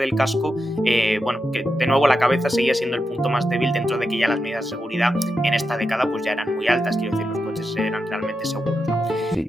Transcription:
0.12 1.21 A2 medium
0.12 0.31 E4 loud
0.34 0.75 G4 medium
0.56 1.64 E3 medium
0.78 1.87 A3 medium
0.78 1.19 A4 medium
1.22 1.63 C#5 medium
1.43 1.87 C#3 medium
1.65 1.87 E3 medium
1.65 1.85 C#5 medium
1.87 2.96 A#2 medium
1.87 2.07 F4 loud
2.09 2.50 A4 medium
2.31 3.39 F3 medium
2.53 3.62 A#3 loud
2.53 2.94 A#4 medium
2.97 3.16 G4 medium
3.18 3.61 D3 medium
3.18 3.59 F4 medium
3.40 3.62 F3 medium
3.62 4.72 D3 medium
3.62 3.82 F4 loud
3.84 4.25 G4 medium
4.06 5.14 A3 medium
4.28 5.37 D4 loud
4.28 4.69 A4 medium
4.72 5.13 D5 medium
4.94 6.03 F3 medium
5.15 5.80 A3 medium
5.15 5.35 D5 medium
5.37 6.47 D3 medium
5.37 5.57 F4 medium
5.60 6.01 G4 medium
5.81 6.89 A3 medium
6.03 7.13 D4 medium
6.03 6.44 A4 medium
6.47 6.66 G4 medium
6.69 7.13 F3 medium
6.69 7.10 F4 medium
6.91 7.12 A3 medium
7.12 8.22 A2 medium
7.12 7.32 E4 medium
7.34 7.76 G4 medium
7.56 8.64 E3 medium
7.78 8.88 A3 medium
7.78 8.20 A4 medium
8.22 8.63 C#5 medium
8.44 8.88 C#3 medium
8.66 8.88 E3 medium
8.66 8.86 C#5 medium
8.88 9.35 A#2 medium
8.88 9.07 F4 loud
9.10 9.35 A4 medium
9.31 9.35 F3 medium

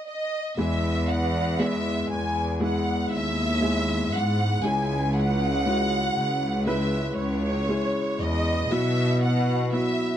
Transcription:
0.07 0.54 D#5 medium
0.56 2.05 E2 loud
0.56 2.06 E3 medium
0.56 1.54 G#3 medium
0.56 1.53 B3 medium
0.56 1.54 E4 medium
0.56 1.54 G#4 medium
0.56 1.08 E5 medium
1.08 1.59 F#5 medium
1.59 2.55 G#3 medium
1.59 2.56 B3 medium
1.59 2.56 E4 medium
1.59 2.56 G#4 medium
1.59 2.10 E5 medium
2.09 3.07 E2 medium
2.09 2.57 G#5 medium
2.60 3.57 G#3 medium
2.60 3.57 B3 medium
2.60 3.57 E4 medium
2.60 3.57 G#4 medium
2.60 3.09 F#5 medium
3.11 4.13 D#2 medium
3.11 4.14 E5 loud
3.61 4.58 G#3 medium
3.61 4.59 B3 medium
3.61 4.59 E4 medium
3.61 4.59 G#4 medium
4.12 4.60 G#2 medium
4.12 4.64 F#5 loud
4.63 6.12 C#2 loud
4.63 6.12 C#3 soft
4.63 5.60 G#3 medium
4.63 5.60 C#4 medium
4.63 5.60 E4 medium
4.63 5.60 G#4 medium
4.63 5.15 G#5 loud
5.15 6.67 F#5 loud
5.65 6.62 G#3 medium
5.65 6.62 C#4 medium
5.65 6.62 E4 medium
5.65 6.62 F#4 medium
6.16 7.14 C#2 loud
6.67 7.63 G#3 medium
6.67 7.64 C#4 medium
6.67 7.64 E4 medium
6.67 7.64 B4 medium
6.67 7.14 E5 medium
7.18 7.90 C#2 medium
7.18 8.20 C#5 loud
7.69 8.65 G#3 medium
7.69 8.65 C#4 medium
7.69 8.65 E4 medium
7.69 8.66 G#4 medium
8.19 8.66 E2 medium
8.19 8.71 D#5 loud
8.70 10.16 B2 loud
8.70 10.16 B2 medium
8.70 9.67 F#3 medium
8.70 9.67 B3 medium
8.70 9.67 E4 medium
8.70 9.67 F#4 medium
8.70 9.22 E5 loud
9.23 9.69 F#5 medium
9.71 10.16 F#3 medium
9.71 10.16 B3 medium
9.71 10.16 E4 medium
9.71 10.16 F#4 medium
9.71 10.16 E5 medium

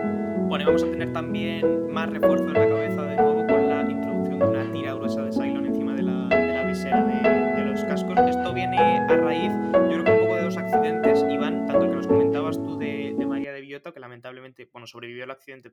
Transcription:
0.00 0.61 E2 medium
0.00 0.35 F#3 soft
0.00 0.02 G#3 soft
0.00 0.52 G#3 soft
0.00 0.66 A3 medium
0.00 0.21 E4 soft
0.00 0.66 G#4 medium
0.00 0.66 E5 medium
0.00 0.67 F#5 medium
0.35 0.84 F#3 soft
0.67 2.52 E2 medium
0.67 1.57 E4 medium
0.67 1.60 B4 medium
0.98 1.47 B2 soft
1.29 1.79 G#3 soft
1.62 2.21 E4 medium
1.62 2.24 B4 medium
1.93 2.43 G#3 soft
2.23 2.55 F#3 soft
2.23 2.53 E4 medium
2.23 2.54 C#5 medium
2.55 4.38 A2 medium
2.55 3.14 A4 medium
2.55 3.17 E5 medium
2.86 3.36 F#3 soft
3.18 3.68 A3 soft
3.18 3.47 A4 medium
3.18 3.48 F#5 medium
3.49 3.98 C#4 soft
3.49 4.38 A4 medium
3.49 4.41 E5 medium
3.82 4.30 A3 soft
4.11 4.60 F#3 soft
4.41 6.26 A2 medium
4.41 5.31 E4 medium
4.41 5.34 C#5 medium
4.73 5.23 E3 soft
5.04 5.54 A3 soft
5.36 5.86 C#4 soft
5.67 6.17 A3 medium
5.98 6.30 F#3 soft
6.31 8.16 E2 medium
6.31 6.90 G#4 medium
6.31 6.94 E5 loud
6.62 7.12 F#3 soft
6.92 7.44 G#3 soft
6.92 7.22 A3 medium
6.92 7.24 F#5 medium
7.24 7.75 B3 soft
7.24 8.15 G#4 medium
7.24 8.19 E5 loud
7.56 8.06 G#3 medium
7.88 8.37 F#3 soft
8.17 10.01 E2 medium
8.17 8.76 B4 medium
8.17 8.79 F#5 loud
8.48 8.98 B2 soft
8.77 9.29 G#3 soft
8.77 9.08 B4 medium
8.77 9.10 G#5 medium
9.10 9.61 B3 soft
9.10 9.70 E4 medium
9.10 9.73 B4 medium
9.41 9.93 G#3 soft
9.74 10.06 F#3 soft
9.74 10.04 E4 medium
9.74 10.06 C#5 medium
10.06 12.06 A2 medium
10.06 10.68 A4 medium
10.06 10.72 E5 loud
10.39 10.92 F#3 soft
10.73 11.26 A3 soft
10.73 11.04 A4 medium
10.73 11.06 F#5 medium
11.03 11.60 C#4 soft
11.03 11.70 A4 medium
11.03 11.73 E5 medium
11.39 11.96 A3 soft
11.74 12.32 F#3 soft
11.74 12.08 E4 medium
11.74 12.10 C#5 medium
12.09 13.44 A2 soft
12.09 13.15 C#4 soft
12.09 13.18 A4 medium
12.48 13.05 E3 soft
12.82 13.39 A3 soft
13.18 13.44 C#4 soft

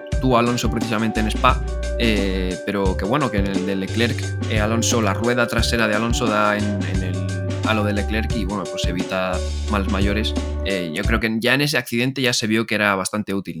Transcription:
0.00 0.65 D4 medium
0.00 0.12 G4 medium
0.11 0.29 G1 loud
0.11 0.37 G4 medium
0.11 0.59 D5 medium
0.11 kick loud
0.11 closed hi-hat medium
0.31 0.53 F#4 medium
0.46 0.87 G4 medium
0.46 snare soft
0.46 closed hi-hat medium
0.65 2.01 D4 loud
0.65 0.96 G5 medium
0.65 kick medium
0.81 1.05 F#4 medium
0.81 snare loud
0.81 closed hi-hat medium
0.99 1.14 G4 medium
0.99 1.30 F#5 medium
0.99 closed hi-hat soft
1.15 2.49 A#1 medium
1.15 1.33 G4 medium
1.15 snare soft
1.15 closed hi-hat medium
1.33 1.48 G4 medium
1.33 snare soft
1.49 1.73 G4 loud
1.49 kick loud
1.49 closed hi-hat medium
1.67 1.88 F#4 medium
1.67 2.12 D5 medium
1.67 closed hi-hat soft
1.82 2.22 G4 medium
1.82 closed hi-hat medium
2.01 3.38 D4 medium
2.01 snare soft
2.16 2.41 F#4 medium
2.16 2.79 D5 loud
2.16 snare loud
2.16 closed hi-hat medium
2.35 2.50 G4 medium
2.51 2.70 G4 medium
2.51 closed hi-hat medium
2.70 2.85 G4 medium
2.85 3.02 D2 loud
2.85 3.10 G4 medium
2.85 3.48 C5 loud
2.85 kick loud
2.85 closed hi-hat medium
3.04 3.26 F#4 medium
3.04 closed hi-hat soft
3.20 3.60 G4 loud
3.20 closed hi-hat medium
3.38 4.75 D4 medium
3.38 kick medium
3.54 3.79 F#4 medium
3.54 4.01 A4 loud
3.54 snare loud
3.54 closed hi-hat medium
3.73 3.88 G4 medium
3.88 5.22 G2 medium
3.88 4.06 G4 medium
3.88 open hi-hat medium
4.06 4.22 G4 medium
4.23 4.47 G4 medium
4.23 closed hi-hat medium
4.41 4.63 F#4 medium
4.41 snare soft
4.56 4.97 G4 medium
4.56 5.04 C5 medium
4.56 kick medium
4.56 closed hi-hat medium
4.75 6.11 D4 loud
4.90 5.15 F#4 medium
4.90 snare loud
4.90 closed hi-hat medium
5.09 5.24 G4 medium
5.09 5.54 C5 loud
5.24 5.43 G4 medium
5.24 closed hi-hat medium
5.43 5.58 G4 medium
5.58 5.75 D2 loud
5.58 5.83 G4 medium
5.58 6.06 D5 loud
5.58 kick medium
5.58 closed hi-hat medium
5.77 5.99 F#4 loud
5.93 6.33 G4 medium
5.93 snare soft
5.93 closed hi-hat medium
6.10 7.47 D4 medium
6.10 6.42 F#5 medium
6.10 kick medium
6.27 6.52 F#4 medium
6.27 snare loud
6.27 closed hi-hat medium
6.45 6.61 G4 medium
6.45 6.75 D#5 medium
6.45 closed hi-hat soft
6.59 7.80 G2 medium
6.59 6.79 G4 medium
6.59 snare soft
6.59 closed hi-hat medium
6.80 6.95 G4 medium
6.80 snare soft
6.94 7.20 G4 loud
6.94 kick medium
6.94 closed hi-hat medium
7.12 7.35 F#4 medium
7.12 7.58 D5 medium
7.12 closed hi-hat soft
7.29 7.69 G4 medium
7.29 closed hi-hat medium
7.47 8.83 D4 medium
7.47 snare soft
7.62 7.87 F#4 medium
7.62 8.25 G5 medium
7.62 snare loud
7.62 closed hi-hat medium
7.80 7.97 G2 medium
7.80 7.96 G4 medium
7.96 8.13 C2 medium
7.96 8.15 G4 medium
7.96 closed hi-hat medium
8.14 8.28 D2 medium
8.14 8.37 G4 medium
8.30 8.47 B1 loud
8.30 8.49 F#4 medium
8.30 8.93 D5 loud
8.30 kick loud
8.30 closed hi-hat medium
8.49 8.65 F#4 medium
8.49 closed hi-hat soft
8.65 8.99 F#4 medium
8.65 closed hi-hat medium
8.83 10.19 D4 loud
8.83 kick medium
8.99 9.17 F#4 medium
8.99 9.47 C#5 loud
8.99 snare loud
8.99 closed hi-hat medium
9.17 9.33 F#4 medium
9.32 10.66 D2 medium
9.32 9.51 F#4 medium
9.32 open hi-hat medium
9.67 9.85 F#4 medium
9.67 closed hi-hat medium
9.85 10.00 F#4 medium
9.85 snare soft
10.01 10.35 F#4 medium
10.01 10.49 D5 loud
10.01 kick medium
10.01 closed hi-hat medium
10.20 11.21 D4 loud
10.35 10.53 F#4 medium
10.35 snare loud
10.35 closed hi-hat medium
10.54 10.68 F#4 medium
10.54 11.00 D5 medium
10.69 10.87 F#4 loud
10.69 closed hi-hat medium
10.87 11.02 F#4 medium
11.03 11.21 B1 loud
11.03 11.21 F#4 medium
11.03 11.21 E5 loud
11.03 kick loud
11.03 closed hi-hat medium

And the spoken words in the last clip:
tuvo Alonso precisamente en Spa eh, pero que bueno, que en el de Leclerc, eh, Alonso, la rueda trasera de Alonso da en, el halo de Leclerc y bueno, pues evita males mayores. Eh, yo creo que ya en ese accidente ya se vio que era bastante útil,